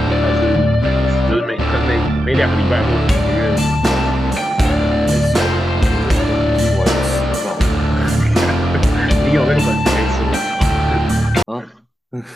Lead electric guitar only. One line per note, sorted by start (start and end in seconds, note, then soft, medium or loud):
0.00 0.11 C5 medium
0.11 1.56 D5 medium
3.11 3.59 D5 medium
3.58 4.35 A5 loud
4.37 4.63 G5 medium
4.65 5.34 D5 medium
5.40 5.85 C5 medium
5.86 6.13 C5 medium
6.13 7.58 D5 medium
9.10 9.55 D5 medium
9.59 10.34 A5 loud
10.34 11.40 G5 medium
11.36 11.43 F5 medium